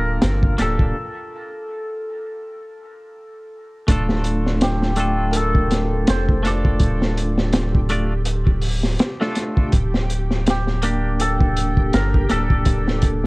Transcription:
0.00 0.19 D1 medium
0.00 0.55 A#3 medium
0.00 0.56 D4 medium
0.00 1.78 F4 medium
0.00 0.56 G4 medium
0.00 0.68 A#4 loud
0.22 0.56 G1 loud
0.22 snare loud
0.22 closed hi-hat medium
0.43 kick loud
0.58 0.92 D1 loud
0.58 0.95 A#3 medium
0.58 0.96 D4 medium
0.58 0.96 G4 medium
0.58 3.54 A4 medium
0.58 0.97 A4 medium
0.58 snare soft
0.58 closed hi-hat medium
0.79 kick medium
3.88 6.05 D1 medium
3.88 4.91 A3 loud
3.88 4.92 D4 medium
3.88 4.93 F4 medium
3.88 13.26 G4 medium
3.88 4.93 A4 loud
3.88 kick loud
3.88 closed hi-hat loud
4.09 snare soft
4.24 closed hi-hat medium
4.47 snare soft
4.61 7.77 G4 medium
4.61 snare loud
4.61 closed hi-hat medium
4.83 snare soft
4.96 6.40 A3 medium
4.96 6.40 D4 medium
4.96 6.41 F4 medium
4.96 closed hi-hat medium
5.00 6.42 A4 medium
5.31 5.42 A#4 medium
5.31 closed hi-hat medium
5.36 8.29 A4 medium
5.55 kick medium
5.71 snare medium
5.71 closed hi-hat medium
6.07 6.79 F1 medium
6.07 6.19 C5 loud
6.07 snare loud
6.07 closed hi-hat medium
6.29 kick medium
6.43 7.86 A3 medium
6.43 7.87 D4 medium
6.43 7.88 F4 medium
6.43 7.88 A4 medium
6.43 snare soft
6.43 closed hi-hat medium
6.47 8.93 D5 loud
6.65 kick medium
6.80 8.97 D1 loud
6.80 kick loud
6.80 closed hi-hat medium
7.02 snare medium
7.17 closed hi-hat medium
7.38 snare medium
7.53 snare loud
7.53 closed hi-hat medium
7.75 kick medium
7.89 8.12 A3 medium
7.89 8.13 D4 medium
7.89 8.13 F4 medium
7.89 8.13 D5 medium
7.89 closed hi-hat medium
8.25 closed hi-hat medium
8.47 kick medium
8.62 open hi-hat medium
8.84 snare soft
8.99 snare loud
8.99 closed hi-hat medium
9.21 9.72 A3 loud
9.21 9.72 D4 medium
9.21 9.72 F4 medium
9.21 9.72 A4 loud
9.21 snare soft
9.35 snare soft
9.35 closed hi-hat medium
9.57 kick medium
9.72 11.90 D1 medium
9.72 kick loud
9.72 closed hi-hat medium
9.94 snare medium
10.10 closed hi-hat medium
10.30 snare soft
10.46 13.26 G4 medium
10.46 snare loud
10.46 closed hi-hat medium
10.67 snare soft
10.82 12.26 A#3 medium
10.82 12.26 D4 medium
10.82 12.27 G4 medium
10.82 closed hi-hat medium
11.20 12.00 A4 loud
11.20 closed hi-hat medium
11.41 kick loud
11.57 closed hi-hat medium
11.77 kick medium
11.93 12.26 G1 loud
11.93 12.37 A#4 loud
11.93 snare loud
11.93 closed hi-hat medium
12.14 kick medium
12.29 12.63 D1 medium
12.29 13.26 A#3 medium
12.29 13.26 D4 medium
12.29 13.26 G4 medium
12.29 13.26 A4 loud
12.29 13.26 A4 medium
12.29 snare soft
12.29 closed hi-hat medium
12.50 kick medium
12.65 13.26 D1 medium
12.65 kick loud
12.65 closed hi-hat medium
12.88 snare medium
13.02 kick medium
13.02 closed hi-hat medium

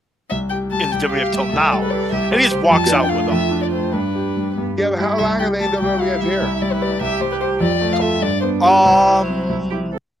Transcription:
0.30 0.92 C2 soft
0.30 0.38 E5 medium
0.50 0.84 G4 soft
0.50 0.58 G5 soft
0.71 1.04 G3 soft
0.71 0.93 A5 medium
0.92 1.51 C2 soft
0.92 1.49 G4 soft
0.92 1.11 G5 medium
1.12 1.45 G4 soft
1.12 1.35 F5 soft
1.33 1.53 G3 soft
1.33 1.71 E5 soft
1.53 2.10 C2 soft
1.53 2.14 A4 soft
1.71 2.04 G3 soft
1.71 1.75 D5 medium
1.82 1.92 B4 soft
1.91 2.10 G4 soft
1.91 2.10 B4 soft
1.91 2.11 D5 soft
2.12 2.69 C2 soft
2.12 2.70 G4 soft
2.12 2.31 E5 medium
2.31 2.63 G3 soft
2.31 2.35 C5 medium
2.42 2.50 B4 soft
2.50 2.69 G4 soft
2.50 2.58 C5 medium
2.50 2.69 C5 soft
2.70 3.30 F2 soft
2.70 3.95 F4 soft
2.70 2.99 A5 medium
2.92 3.23 D4 soft
3.02 3.11 G5 medium
3.09 3.43 A3 soft
3.09 3.30 F5 medium
3.31 3.91 F2 soft
3.31 3.61 E5 medium
3.51 3.84 D4 soft
3.62 3.66 D5 soft
3.71 3.93 A3 soft
3.71 3.94 C5 soft
3.93 4.56 G2 soft
3.93 4.52 D4 soft
3.93 4.56 B4 soft
4.15 4.48 G4 soft
4.37 4.69 G3 soft
4.56 5.18 G2 soft
4.56 4.75 B3 soft
4.77 4.85 D4 soft
4.77 5.11 G4 soft
4.98 5.19 G3 soft
4.98 5.18 E4 soft
5.18 5.80 C2 soft
5.18 5.26 E5 medium
5.39 5.73 G4 soft
5.39 5.47 G5 medium
5.60 5.93 G3 soft
5.60 5.79 A5 soft
5.80 6.40 C2 soft
5.80 6.97 E4 soft
5.80 6.02 G5 medium
6.00 6.33 G4 soft
6.00 6.23 F5 soft
6.21 6.41 G3 soft
6.21 6.64 E5 medium
6.42 6.99 C2 soft
6.62 6.93 G3 soft
6.62 6.74 D5 medium
6.72 6.83 B4 soft
6.81 6.99 G4 soft
6.81 6.99 B4 soft
6.81 7.01 D5 medium
7.00 7.58 C2 soft
7.00 7.62 G4 medium
7.00 7.23 E5 medium
7.21 7.52 G3 soft
7.21 7.31 C5 medium
7.32 7.36 B4 medium
7.41 7.59 G4 soft
7.41 7.58 C5 soft
7.41 7.49 C5 medium
7.60 8.19 F2 medium
7.60 8.21 F4 soft
7.60 7.94 D5 medium
7.81 8.13 A3 soft
7.93 8.03 F5 medium
8.01 8.20 F4 soft
8.01 8.20 A4 soft
8.01 8.24 E5 medium
8.21 8.82 G2 soft
8.21 8.83 D4 soft
8.21 8.41 D5 medium
8.41 8.76 B3 soft
8.41 8.49 C5 medium
8.64 8.83 F4 soft
8.64 8.83 G4 soft
8.64 8.84 B4 soft
8.85 9.48 C2 soft
8.85 9.43 E4 soft
8.85 9.48 C5 soft
9.07 9.40 E4 soft
9.28 9.62 C4 soft
9.49 9.98 C2 soft
9.49 9.57 E4 soft
9.70 9.98 E4 soft
9.70 9.78 G4 soft
9.92 9.98 C4 soft
9.92 9.98 A4 soft

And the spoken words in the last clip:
in the WWF till now, and he just walks Yeah. out with them Yeah, but how long are they in WWF here? a couple. Mo- um,